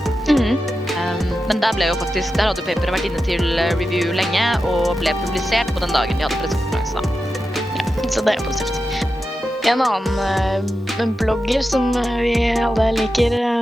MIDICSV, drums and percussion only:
0, 0, Header, 1, 2, 480
1, 0, Start_track
1, 0, Key_signature, -2, "minor"
1, 0, Tempo, 416667
1, 66, Time_signature, 4, 2, 24, 8
1, 15406, End_track
2, 0, Start_track
2, 0, Title_t, "Drums"
2, 65, Note_on_c, 9, 42, 79
2, 66, Note_on_c, 9, 36, 114
2, 181, Note_off_c, 9, 36, 0
2, 181, Note_off_c, 9, 42, 0
2, 426, Note_on_c, 9, 36, 94
2, 427, Note_on_c, 9, 42, 79
2, 541, Note_off_c, 9, 36, 0
2, 542, Note_off_c, 9, 42, 0
2, 784, Note_on_c, 9, 42, 80
2, 787, Note_on_c, 9, 37, 100
2, 899, Note_off_c, 9, 42, 0
2, 902, Note_off_c, 9, 37, 0
2, 1024, Note_on_c, 9, 39, 97
2, 1025, Note_on_c, 9, 38, 119
2, 1025, Note_on_c, 9, 42, 84
2, 1139, Note_off_c, 9, 39, 0
2, 1140, Note_off_c, 9, 42, 0
2, 1141, Note_off_c, 9, 38, 0
2, 1386, Note_on_c, 9, 36, 95
2, 1389, Note_on_c, 9, 42, 76
2, 1502, Note_off_c, 9, 36, 0
2, 1504, Note_off_c, 9, 42, 0
2, 1747, Note_on_c, 9, 42, 82
2, 1862, Note_off_c, 9, 42, 0
2, 1986, Note_on_c, 9, 42, 79
2, 2101, Note_off_c, 9, 42, 0
2, 2226, Note_on_c, 9, 42, 79
2, 2306, Note_off_c, 9, 42, 0
2, 2306, Note_on_c, 9, 42, 62
2, 2386, Note_off_c, 9, 42, 0
2, 2386, Note_on_c, 9, 42, 49
2, 2501, Note_off_c, 9, 42, 0
2, 2704, Note_on_c, 9, 42, 80
2, 2705, Note_on_c, 9, 36, 96
2, 2707, Note_on_c, 9, 37, 99
2, 2819, Note_off_c, 9, 42, 0
2, 2821, Note_off_c, 9, 36, 0
2, 2822, Note_off_c, 9, 37, 0
2, 2945, Note_on_c, 9, 42, 81
2, 3060, Note_off_c, 9, 42, 0
2, 3187, Note_on_c, 9, 36, 87
2, 3302, Note_off_c, 9, 36, 0
2, 3423, Note_on_c, 9, 39, 88
2, 3425, Note_on_c, 9, 38, 107
2, 3539, Note_off_c, 9, 39, 0
2, 3540, Note_off_c, 9, 38, 0
2, 3666, Note_on_c, 9, 36, 104
2, 3666, Note_on_c, 9, 37, 91
2, 3666, Note_on_c, 9, 42, 78
2, 3781, Note_off_c, 9, 36, 0
2, 3781, Note_off_c, 9, 37, 0
2, 3781, Note_off_c, 9, 42, 0
2, 3906, Note_on_c, 9, 36, 113
2, 3906, Note_on_c, 9, 42, 77
2, 4021, Note_off_c, 9, 36, 0
2, 4021, Note_off_c, 9, 42, 0
2, 4266, Note_on_c, 9, 36, 93
2, 4268, Note_on_c, 9, 42, 81
2, 4382, Note_off_c, 9, 36, 0
2, 4383, Note_off_c, 9, 42, 0
2, 4624, Note_on_c, 9, 42, 83
2, 4627, Note_on_c, 9, 37, 98
2, 4739, Note_off_c, 9, 42, 0
2, 4742, Note_off_c, 9, 37, 0
2, 4864, Note_on_c, 9, 39, 93
2, 4865, Note_on_c, 9, 42, 83
2, 4866, Note_on_c, 9, 38, 122
2, 4979, Note_off_c, 9, 39, 0
2, 4981, Note_off_c, 9, 38, 0
2, 4981, Note_off_c, 9, 42, 0
2, 5226, Note_on_c, 9, 36, 94
2, 5229, Note_on_c, 9, 42, 75
2, 5342, Note_off_c, 9, 36, 0
2, 5344, Note_off_c, 9, 42, 0
2, 5588, Note_on_c, 9, 42, 79
2, 5703, Note_off_c, 9, 42, 0
2, 5826, Note_on_c, 9, 42, 81
2, 5942, Note_off_c, 9, 42, 0
2, 6067, Note_on_c, 9, 42, 78
2, 6182, Note_off_c, 9, 42, 0
2, 6188, Note_on_c, 9, 42, 78
2, 6304, Note_off_c, 9, 42, 0
2, 6544, Note_on_c, 9, 42, 81
2, 6546, Note_on_c, 9, 36, 90
2, 6547, Note_on_c, 9, 37, 97
2, 6659, Note_off_c, 9, 42, 0
2, 6661, Note_off_c, 9, 36, 0
2, 6662, Note_off_c, 9, 37, 0
2, 6785, Note_on_c, 9, 42, 84
2, 6900, Note_off_c, 9, 42, 0
2, 7027, Note_on_c, 9, 36, 86
2, 7143, Note_off_c, 9, 36, 0
2, 7264, Note_on_c, 9, 39, 87
2, 7266, Note_on_c, 9, 38, 112
2, 7380, Note_off_c, 9, 39, 0
2, 7381, Note_off_c, 9, 38, 0
2, 7506, Note_on_c, 9, 36, 105
2, 7507, Note_on_c, 9, 46, 60
2, 7621, Note_off_c, 9, 36, 0
2, 7622, Note_off_c, 9, 46, 0
2, 7746, Note_on_c, 9, 36, 115
2, 7746, Note_on_c, 9, 42, 79
2, 7861, Note_off_c, 9, 36, 0
2, 7861, Note_off_c, 9, 42, 0
2, 8107, Note_on_c, 9, 36, 92
2, 8108, Note_on_c, 9, 42, 78
2, 8222, Note_off_c, 9, 36, 0
2, 8223, Note_off_c, 9, 42, 0
2, 8464, Note_on_c, 9, 42, 80
2, 8467, Note_on_c, 9, 37, 99
2, 8579, Note_off_c, 9, 42, 0
2, 8582, Note_off_c, 9, 37, 0
2, 8704, Note_on_c, 9, 39, 93
2, 8705, Note_on_c, 9, 42, 83
2, 8706, Note_on_c, 9, 38, 120
2, 8819, Note_off_c, 9, 39, 0
2, 8820, Note_off_c, 9, 42, 0
2, 8821, Note_off_c, 9, 38, 0
2, 9067, Note_on_c, 9, 36, 96
2, 9069, Note_on_c, 9, 42, 75
2, 9182, Note_off_c, 9, 36, 0
2, 9185, Note_off_c, 9, 42, 0
2, 9428, Note_on_c, 9, 42, 81
2, 9543, Note_off_c, 9, 42, 0
2, 9667, Note_on_c, 9, 42, 77
2, 9782, Note_off_c, 9, 42, 0
2, 9907, Note_on_c, 9, 42, 81
2, 9987, Note_off_c, 9, 42, 0
2, 9987, Note_on_c, 9, 42, 64
2, 10067, Note_off_c, 9, 42, 0
2, 10067, Note_on_c, 9, 42, 48
2, 10182, Note_off_c, 9, 42, 0
2, 10385, Note_on_c, 9, 42, 79
2, 10386, Note_on_c, 9, 36, 97
2, 10387, Note_on_c, 9, 37, 97
2, 10500, Note_off_c, 9, 42, 0
2, 10501, Note_off_c, 9, 36, 0
2, 10503, Note_off_c, 9, 37, 0
2, 10626, Note_on_c, 9, 42, 85
2, 10741, Note_off_c, 9, 42, 0
2, 11105, Note_on_c, 9, 39, 88
2, 11107, Note_on_c, 9, 38, 113
2, 11220, Note_off_c, 9, 39, 0
2, 11222, Note_off_c, 9, 38, 0
2, 11347, Note_on_c, 9, 37, 89
2, 11348, Note_on_c, 9, 42, 81
2, 11462, Note_off_c, 9, 37, 0
2, 11463, Note_off_c, 9, 42, 0
2, 11586, Note_on_c, 9, 36, 111
2, 11586, Note_on_c, 9, 42, 78
2, 11586, Note_on_c, 9, 49, 96
2, 11701, Note_off_c, 9, 42, 0
2, 11702, Note_off_c, 9, 36, 0
2, 11702, Note_off_c, 9, 49, 0
2, 11946, Note_on_c, 9, 36, 89
2, 11947, Note_on_c, 9, 42, 77
2, 12062, Note_off_c, 9, 36, 0
2, 12062, Note_off_c, 9, 42, 0
2, 12304, Note_on_c, 9, 42, 78
2, 12419, Note_off_c, 9, 42, 0
2, 12544, Note_on_c, 9, 39, 94
2, 12545, Note_on_c, 9, 42, 80
2, 12546, Note_on_c, 9, 38, 114
2, 12659, Note_off_c, 9, 39, 0
2, 12660, Note_off_c, 9, 42, 0
2, 12661, Note_off_c, 9, 38, 0
2, 12906, Note_on_c, 9, 36, 93
2, 12909, Note_on_c, 9, 42, 75
2, 13022, Note_off_c, 9, 36, 0
2, 13024, Note_off_c, 9, 42, 0
2, 13267, Note_on_c, 9, 42, 78
2, 13382, Note_off_c, 9, 42, 0
2, 13505, Note_on_c, 9, 42, 78
2, 13621, Note_off_c, 9, 42, 0
2, 13747, Note_on_c, 9, 42, 74
2, 13862, Note_off_c, 9, 42, 0
2, 13868, Note_on_c, 9, 42, 77
2, 13983, Note_off_c, 9, 42, 0
2, 14224, Note_on_c, 9, 42, 77
2, 14226, Note_on_c, 9, 36, 91
2, 14339, Note_off_c, 9, 42, 0
2, 14341, Note_off_c, 9, 36, 0
2, 14465, Note_on_c, 9, 42, 81
2, 14581, Note_off_c, 9, 42, 0
2, 14708, Note_on_c, 9, 36, 84
2, 14823, Note_off_c, 9, 36, 0
2, 14945, Note_on_c, 9, 39, 87
2, 14946, Note_on_c, 9, 38, 107
2, 15060, Note_off_c, 9, 39, 0
2, 15062, Note_off_c, 9, 38, 0
2, 15186, Note_on_c, 9, 36, 99
2, 15187, Note_on_c, 9, 46, 57
2, 15302, Note_off_c, 9, 36, 0
2, 15303, Note_off_c, 9, 46, 0
2, 15406, End_track
0, 0, End_of_file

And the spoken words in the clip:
Mm. Um, men der ble jo faktisk, der hadde jo paperet vært inne til eh, review lenge og ble publisert på den dagen de hadde pressekonferanse. da. Så det er positivt. En annen en blogger som eh, vi alle liker,